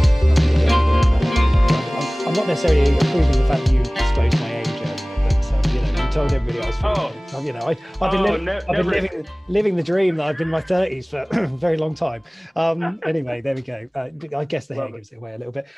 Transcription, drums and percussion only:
0.04 kick, closed hi-hat
0.36 snare, closed hi-hat
0.56 snare
0.69 closed hi-hat
1.03 kick, closed hi-hat
1.22 snare
1.36 closed hi-hat
1.54 kick
1.69 snare, closed hi-hat
2.01 open hi-hat
2.20 closed hi-hat
2.35 closed hi-hat
2.68 closed hi-hat
2.86 closed hi-hat
3.00 snare, closed hi-hat
3.20 snare
3.33 closed hi-hat
3.53 snare
3.66 kick, closed hi-hat
3.85 closed hi-hat
3.99 closed hi-hat
4.32 snare, closed hi-hat
4.65 snare, closed hi-hat
4.84 snare
4.98 closed hi-hat
5.30 kick, closed hi-hat
5.64 snare, closed hi-hat
5.83 snare
5.97 closed hi-hat
6.29 kick, closed hi-hat
6.49 snare
6.63 closed hi-hat
6.81 kick
6.95 snare, closed hi-hat
7.28 open hi-hat
7.46 closed hi-hat
7.61 closed hi-hat
7.94 closed hi-hat
8.12 closed hi-hat
8.27 snare, closed hi-hat
8.47 snare
8.60 closed hi-hat
8.80 snare
8.93 kick, closed hi-hat
9.12 closed hi-hat
9.27 closed hi-hat
9.60 snare, closed hi-hat
9.92 snare, closed hi-hat
10.12 snare
10.26 closed hi-hat
10.58 kick, closed hi-hat
10.92 snare, closed hi-hat
11.12 snare
11.25 closed hi-hat
11.58 kick, closed hi-hat
11.78 snare
11.91 closed hi-hat
12.09 kick
12.24 snare, closed hi-hat
12.56 open hi-hat
12.75 closed hi-hat
13.22 closed hi-hat
13.41 closed hi-hat
13.55 snare, closed hi-hat
13.64 snare, closed hi-hat
13.74 snare, closed hi-hat
13.81 snare, closed hi-hat
13.88 closed hi-hat
14.08 snare

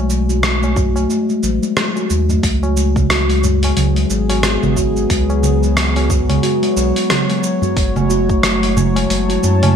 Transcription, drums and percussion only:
0.10 cabasa
0.29 cabasa
0.43 cross-stick, cabasa
0.63 tabla na, cabasa
0.76 kick, tabla tin, tabla ge, cabasa
0.96 tabla na, tabla tin, cabasa
1.10 cabasa
1.29 cabasa
1.43 cabasa
1.63 cabasa
1.77 cross-stick, cabasa
1.96 tabla na, cabasa
2.10 cabasa
2.30 tabla ge, cabasa
2.43 kick, open hi-hat, cabasa
2.63 tabla na, cabasa
2.77 cabasa
2.96 kick, low conga, cabasa
3.10 cross-stick, open hi-hat, cabasa
3.30 open hi-hat, cabasa
3.44 tabla tin, tabla ge, cabasa
3.63 open hi-hat, tabla na, tabla tin, cabasa
3.77 open hi-hat, low conga, cabasa
3.96 open hi-hat, cabasa
4.10 tabla tin, cabasa
4.29 open hi-hat, tabla na, cabasa
4.43 cross-stick, open hi-hat, cabasa
4.63 low conga, cabasa
4.76 kick, tabla tin, cabasa
4.96 cabasa
5.10 kick, open hi-hat, cabasa
5.30 tabla na, cabasa
5.43 low conga, cabasa
5.63 cabasa
5.77 cross-stick, open hi-hat, cabasa
5.96 open hi-hat, tabla na, cabasa
6.10 kick, tabla tin, tabla ge, cabasa
6.29 open hi-hat, tabla na, tabla tin, low conga, cabasa
6.43 open hi-hat, cabasa
6.63 open hi-hat, cabasa
6.77 cabasa
6.96 open hi-hat, cabasa
7.10 cross-stick, open hi-hat, low conga, cabasa
7.30 open hi-hat, tabla na, cabasa
7.43 cabasa
7.62 tabla ge, cabasa
7.77 kick, open hi-hat, cabasa
7.96 tabla na, low conga, cabasa
8.10 cabasa
8.30 kick, cabasa
8.43 cross-stick, open hi-hat, cabasa
8.63 open hi-hat, cabasa
8.77 tabla tin, tabla ge, low conga, cabasa
8.96 open hi-hat, tabla na, tabla tin, cabasa
9.10 open hi-hat, cabasa
9.30 open hi-hat, cabasa
9.43 tabla tin, cabasa
9.63 open hi-hat, tabla na, low conga, cabasa

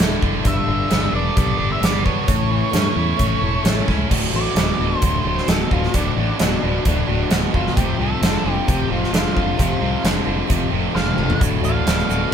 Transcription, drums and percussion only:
0.00 snare, closed hi-hat
0.22 kick
0.45 kick, closed hi-hat
0.91 snare, closed hi-hat
1.37 kick, closed hi-hat
1.83 snare, closed hi-hat
2.06 kick
2.28 kick, closed hi-hat
2.73 snare, closed hi-hat
3.19 kick, closed hi-hat
3.65 snare, closed hi-hat
3.88 kick, snare
4.11 kick, crash
4.56 snare, closed hi-hat
5.02 kick, closed hi-hat
5.37 snare
5.48 snare, closed hi-hat
5.71 kick
5.84 snare
5.94 kick, closed hi-hat
6.39 snare, closed hi-hat
6.85 kick, closed hi-hat
7.31 snare, closed hi-hat
7.54 kick
7.67 snare
7.77 kick, closed hi-hat
8.23 snare, closed hi-hat
8.68 kick, closed hi-hat
9.04 snare
9.14 snare, closed hi-hat
9.37 kick
9.59 kick, closed hi-hat
10.05 snare, closed hi-hat
10.50 kick, closed hi-hat
10.96 snare
11.07 high tom
11.18 mid tom
11.30 floor tom
11.41 kick, closed hi-hat, shaker
11.64 shaker
11.87 snare, closed hi-hat, shaker
11.99 shaker
12.10 shaker

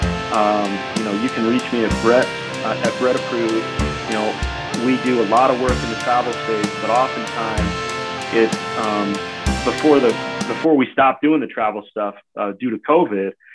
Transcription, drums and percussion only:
0.02 kick, ride
0.34 ride
0.65 ride
0.96 snare, ride
1.28 ride
1.59 ride
1.90 kick, crash
2.22 ride
2.54 ride
2.85 snare, ride
3.17 ride
3.49 ride
3.79 kick, ride
4.12 ride
4.42 kick, ride
4.74 snare, ride
5.06 ride
5.37 ride
5.68 kick, crash
6.00 ride
6.33 ride
6.64 snare, ride
6.95 ride
7.27 ride
7.57 kick, ride
7.89 ride
8.21 ride
8.52 snare, ride
8.83 ride
9.14 ride
9.46 kick, crash
9.78 ride
10.09 ride
10.41 snare, ride

